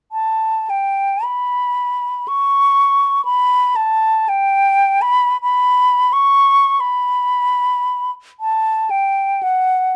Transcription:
0, 0, Header, 1, 2, 480
1, 0, Start_track
1, 0, Tempo, 1125704
1, 53, Time_signature, 3, 2, 24, 8
1, 532, Tempo, 1013514
1, 1972, Tempo, 1136364
1, 2452, Tempo, 1388889
1, 2932, Tempo, 1081081
1, 3412, Tempo, 1036269
1, 4368, End_track
2, 0, Start_track
2, 0, Title_t, "Flute"
2, 0, Program_c, 0, 73
2, 51, Note_on_c, 0, 81, 47
2, 297, Note_on_c, 0, 79, 37
2, 304, Note_off_c, 0, 81, 0
2, 529, Note_on_c, 0, 83, 50
2, 536, Note_off_c, 0, 79, 0
2, 1021, Note_on_c, 0, 85, 56
2, 1029, Note_off_c, 0, 83, 0
2, 1478, Note_off_c, 0, 85, 0
2, 1480, Note_on_c, 0, 83, 59
2, 1721, Note_on_c, 0, 81, 59
2, 1728, Note_off_c, 0, 83, 0
2, 1971, Note_on_c, 0, 79, 65
2, 1978, Note_off_c, 0, 81, 0
2, 2280, Note_on_c, 0, 83, 72
2, 2286, Note_off_c, 0, 79, 0
2, 2447, Note_off_c, 0, 83, 0
2, 2449, Note_on_c, 0, 83, 59
2, 2695, Note_on_c, 0, 85, 63
2, 2701, Note_off_c, 0, 83, 0
2, 2928, Note_on_c, 0, 83, 52
2, 2934, Note_off_c, 0, 85, 0
2, 3513, Note_off_c, 0, 83, 0
2, 3646, Note_on_c, 0, 81, 56
2, 3880, Note_on_c, 0, 79, 54
2, 3887, Note_off_c, 0, 81, 0
2, 4123, Note_on_c, 0, 78, 53
2, 4130, Note_off_c, 0, 79, 0
2, 4368, Note_off_c, 0, 78, 0
2, 4368, End_track
0, 0, End_of_file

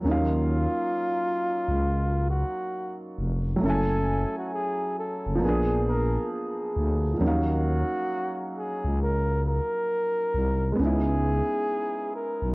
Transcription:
0, 0, Header, 1, 4, 480
1, 0, Start_track
1, 0, Key_signature, -6, "minor"
1, 0, Tempo, 895522
1, 25, Time_signature, 4, 2, 24, 8
1, 3865, Key_signature, -6, "minor"
1, 6722, End_track
2, 0, Start_track
2, 0, Title_t, "Flugelhorn"
2, 0, Program_c, 0, 56
2, 36, Note_on_c, 0, 65, 109
2, 1235, Note_on_c, 0, 66, 80
2, 1243, Note_off_c, 0, 65, 0
2, 1603, Note_off_c, 0, 66, 0
2, 1955, Note_on_c, 0, 69, 108
2, 2323, Note_off_c, 0, 69, 0
2, 2348, Note_on_c, 0, 66, 74
2, 2421, Note_off_c, 0, 66, 0
2, 2435, Note_on_c, 0, 68, 89
2, 2648, Note_off_c, 0, 68, 0
2, 2674, Note_on_c, 0, 69, 73
2, 2888, Note_off_c, 0, 69, 0
2, 2913, Note_on_c, 0, 68, 91
2, 3127, Note_off_c, 0, 68, 0
2, 3155, Note_on_c, 0, 70, 86
2, 3368, Note_off_c, 0, 70, 0
2, 3876, Note_on_c, 0, 66, 98
2, 4569, Note_off_c, 0, 66, 0
2, 4595, Note_on_c, 0, 68, 74
2, 4836, Note_on_c, 0, 70, 76
2, 4844, Note_off_c, 0, 68, 0
2, 5049, Note_off_c, 0, 70, 0
2, 5077, Note_on_c, 0, 70, 96
2, 5769, Note_off_c, 0, 70, 0
2, 5798, Note_on_c, 0, 68, 103
2, 6514, Note_on_c, 0, 70, 74
2, 6522, Note_off_c, 0, 68, 0
2, 6722, Note_off_c, 0, 70, 0
2, 6722, End_track
3, 0, Start_track
3, 0, Title_t, "Upright piano"
3, 0, Program_c, 1, 0
3, 0, Control_c, 1, 64, 127
3, 0, Note_on_c, 1, 54, 62
3, 6, Note_on_c, 1, 58, 57
3, 24, Note_on_c, 1, 61, 62
3, 31, Control_c, 1, 64, 0
3, 42, Note_on_c, 1, 63, 59
3, 60, Note_on_c, 1, 77, 71
3, 120, Control_c, 1, 64, 127
3, 1901, Note_off_c, 1, 54, 0
3, 1909, Note_on_c, 1, 54, 67
3, 1914, Note_off_c, 1, 58, 0
3, 1923, Note_off_c, 1, 61, 0
3, 1928, Note_on_c, 1, 57, 58
3, 1932, Note_off_c, 1, 63, 0
3, 1941, Note_off_c, 1, 77, 0
3, 1946, Note_on_c, 1, 61, 55
3, 1952, Control_c, 1, 64, 0
3, 1963, Note_on_c, 1, 64, 59
3, 1980, Note_on_c, 1, 80, 71
3, 2036, Control_c, 1, 64, 127
3, 2867, Note_off_c, 1, 54, 0
3, 2869, Note_on_c, 1, 53, 65
3, 2877, Note_off_c, 1, 57, 0
3, 2886, Note_off_c, 1, 61, 0
3, 2887, Note_on_c, 1, 58, 61
3, 2895, Note_off_c, 1, 64, 0
3, 2904, Note_off_c, 1, 80, 0
3, 2905, Note_on_c, 1, 59, 63
3, 2911, Control_c, 1, 64, 0
3, 2923, Note_on_c, 1, 62, 62
3, 2940, Note_on_c, 1, 68, 71
3, 2999, Control_c, 1, 64, 127
3, 3820, Note_off_c, 1, 53, 0
3, 3828, Note_on_c, 1, 53, 49
3, 3836, Note_off_c, 1, 58, 0
3, 3846, Note_off_c, 1, 59, 0
3, 3846, Note_on_c, 1, 58, 56
3, 3855, Note_off_c, 1, 62, 0
3, 3863, Note_on_c, 1, 54, 61
3, 3864, Note_off_c, 1, 68, 0
3, 3864, Note_on_c, 1, 61, 55
3, 3872, Control_c, 1, 64, 0
3, 3882, Note_on_c, 1, 63, 61
3, 3891, Note_off_c, 1, 53, 0
3, 3900, Note_on_c, 1, 77, 65
3, 3964, Control_c, 1, 64, 127
3, 5746, Note_on_c, 1, 56, 62
3, 5754, Note_off_c, 1, 58, 0
3, 5762, Note_off_c, 1, 54, 0
3, 5763, Note_off_c, 1, 61, 0
3, 5765, Note_on_c, 1, 59, 57
3, 5772, Note_off_c, 1, 63, 0
3, 5781, Note_off_c, 1, 77, 0
3, 5782, Note_on_c, 1, 61, 59
3, 5791, Control_c, 1, 64, 0
3, 5800, Note_on_c, 1, 63, 58
3, 5818, Note_on_c, 1, 64, 70
3, 5881, Control_c, 1, 64, 127
3, 6722, Note_off_c, 1, 56, 0
3, 6722, Note_off_c, 1, 59, 0
3, 6722, Note_off_c, 1, 61, 0
3, 6722, Note_off_c, 1, 63, 0
3, 6722, Note_off_c, 1, 64, 0
3, 6722, End_track
4, 0, Start_track
4, 0, Title_t, "FM bass"
4, 0, Program_c, 2, 39
4, 25, Note_on_c, 2, 39, 97
4, 359, Note_off_c, 2, 39, 0
4, 902, Note_on_c, 2, 37, 93
4, 1307, Note_off_c, 2, 37, 0
4, 1706, Note_on_c, 2, 29, 94
4, 1908, Note_off_c, 2, 29, 0
4, 1946, Note_on_c, 2, 30, 102
4, 2280, Note_off_c, 2, 30, 0
4, 2821, Note_on_c, 2, 30, 95
4, 2892, Note_off_c, 2, 30, 0
4, 2905, Note_on_c, 2, 34, 101
4, 3311, Note_off_c, 2, 34, 0
4, 3625, Note_on_c, 2, 38, 93
4, 3828, Note_off_c, 2, 38, 0
4, 3865, Note_on_c, 2, 39, 104
4, 4199, Note_off_c, 2, 39, 0
4, 4741, Note_on_c, 2, 37, 96
4, 5147, Note_off_c, 2, 37, 0
4, 5544, Note_on_c, 2, 36, 92
4, 5747, Note_off_c, 2, 36, 0
4, 5785, Note_on_c, 2, 37, 108
4, 6119, Note_off_c, 2, 37, 0
4, 6657, Note_on_c, 2, 35, 88
4, 6722, Note_off_c, 2, 35, 0
4, 6722, End_track
0, 0, End_of_file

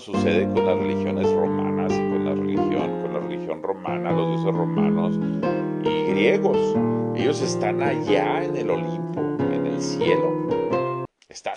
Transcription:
0, 0, Header, 1, 2, 480
1, 0, Start_track
1, 0, Key_signature, -2, "minor"
1, 0, Tempo, 660066
1, 96, Time_signature, 4, 2, 24, 8
1, 8038, End_track
2, 0, Start_track
2, 0, Title_t, "Nylon-string guitar"
2, 0, Program_c, 0, 24
2, 96, Note_on_c, 0, 43, 65
2, 101, Note_on_c, 0, 72, 97
2, 104, Note_on_c, 0, 55, 44
2, 110, Note_on_c, 0, 58, 45
2, 115, Note_on_c, 0, 65, 40
2, 411, Note_off_c, 0, 72, 0
2, 414, Note_on_c, 0, 70, 91
2, 569, Note_off_c, 0, 55, 0
2, 578, Note_on_c, 0, 55, 53
2, 894, Note_off_c, 0, 70, 0
2, 898, Note_on_c, 0, 69, 84
2, 1057, Note_on_c, 0, 50, 63
2, 1376, Note_off_c, 0, 69, 0
2, 1380, Note_on_c, 0, 67, 81
2, 1524, Note_off_c, 0, 50, 0
2, 1533, Note_on_c, 0, 50, 54
2, 1845, Note_off_c, 0, 50, 0
2, 1848, Note_on_c, 0, 51, 55
2, 1859, Note_off_c, 0, 65, 0
2, 1867, Note_on_c, 0, 65, 81
2, 1998, Note_off_c, 0, 55, 0
2, 2014, Note_off_c, 0, 51, 0
2, 2014, Note_on_c, 0, 53, 60
2, 2017, Note_off_c, 0, 43, 0
2, 2018, Note_off_c, 0, 58, 0
2, 2020, Note_off_c, 0, 67, 0
2, 2021, Note_on_c, 0, 60, 47
2, 2023, Note_off_c, 0, 65, 0
2, 2027, Note_on_c, 0, 63, 47
2, 2033, Note_on_c, 0, 68, 72
2, 2327, Note_off_c, 0, 63, 0
2, 2336, Note_on_c, 0, 63, 42
2, 2496, Note_off_c, 0, 53, 0
2, 2816, Note_on_c, 0, 53, 57
2, 2958, Note_off_c, 0, 63, 0
2, 2960, Note_off_c, 0, 60, 0
2, 2978, Note_off_c, 0, 53, 0
2, 2978, Note_on_c, 0, 52, 72
2, 3309, Note_on_c, 0, 62, 43
2, 3463, Note_on_c, 0, 56, 57
2, 3790, Note_on_c, 0, 61, 45
2, 3918, Note_off_c, 0, 52, 0
2, 3921, Note_off_c, 0, 56, 0
2, 3925, Note_off_c, 0, 61, 0
2, 3944, Note_off_c, 0, 62, 0
2, 3944, Note_off_c, 0, 68, 0
2, 3944, Note_on_c, 0, 51, 69
2, 3947, Note_on_c, 0, 72, 80
2, 3951, Note_on_c, 0, 55, 44
2, 3956, Note_on_c, 0, 60, 44
2, 3962, Note_on_c, 0, 65, 46
2, 4063, Note_off_c, 0, 72, 0
2, 4258, Note_on_c, 0, 70, 81
2, 4413, Note_off_c, 0, 55, 0
2, 4422, Note_on_c, 0, 55, 61
2, 4736, Note_off_c, 0, 70, 0
2, 4753, Note_on_c, 0, 69, 78
2, 4905, Note_on_c, 0, 46, 66
2, 4907, Note_off_c, 0, 65, 0
2, 4910, Note_on_c, 0, 65, 51
2, 5224, Note_off_c, 0, 69, 0
2, 5228, Note_on_c, 0, 67, 75
2, 5380, Note_off_c, 0, 55, 0
2, 5383, Note_on_c, 0, 53, 61
2, 5692, Note_off_c, 0, 51, 0
2, 5698, Note_off_c, 0, 53, 0
2, 5701, Note_on_c, 0, 51, 54
2, 5702, Note_off_c, 0, 67, 0
2, 5717, Note_on_c, 0, 70, 84
2, 5808, Note_off_c, 0, 70, 0
2, 5842, Note_off_c, 0, 46, 0
2, 5846, Note_off_c, 0, 60, 0
2, 5860, Note_off_c, 0, 51, 0
2, 5865, Note_on_c, 0, 50, 64
2, 5869, Note_on_c, 0, 53, 47
2, 5874, Note_on_c, 0, 68, 82
2, 5875, Note_on_c, 0, 60, 48
2, 6338, Note_off_c, 0, 50, 0
2, 6341, Note_on_c, 0, 52, 58
2, 6363, Note_off_c, 0, 65, 0
2, 6657, Note_off_c, 0, 52, 0
2, 6665, Note_on_c, 0, 50, 54
2, 6807, Note_off_c, 0, 60, 0
2, 6823, Note_off_c, 0, 50, 0
2, 6827, Note_on_c, 0, 49, 76
2, 6830, Note_off_c, 0, 53, 0
2, 6833, Note_on_c, 0, 53, 49
2, 6836, Note_on_c, 0, 59, 46
2, 6841, Note_on_c, 0, 63, 45
2, 7146, Note_off_c, 0, 63, 0
2, 7149, Note_on_c, 0, 63, 43
2, 7269, Note_off_c, 0, 68, 0
2, 7279, Note_on_c, 0, 70, 63
2, 7302, Note_off_c, 0, 49, 0
2, 7305, Note_off_c, 0, 70, 0
2, 7309, Note_on_c, 0, 51, 56
2, 7325, Note_on_c, 0, 71, 84
2, 7620, Note_off_c, 0, 51, 0
2, 7623, Note_on_c, 0, 49, 53
2, 7629, Note_off_c, 0, 71, 0
2, 7642, Note_on_c, 0, 70, 89
2, 7767, Note_off_c, 0, 59, 0
2, 7778, Note_off_c, 0, 49, 0
2, 7781, Note_on_c, 0, 48, 64
2, 7785, Note_off_c, 0, 53, 0
2, 7789, Note_on_c, 0, 60, 45
2, 7791, Note_off_c, 0, 70, 0
2, 7795, Note_on_c, 0, 65, 45
2, 7797, Note_off_c, 0, 63, 0
2, 7800, Note_on_c, 0, 72, 100
2, 8038, Note_off_c, 0, 48, 0
2, 8038, Note_off_c, 0, 60, 0
2, 8038, Note_off_c, 0, 65, 0
2, 8038, Note_off_c, 0, 72, 0
2, 8038, End_track
0, 0, End_of_file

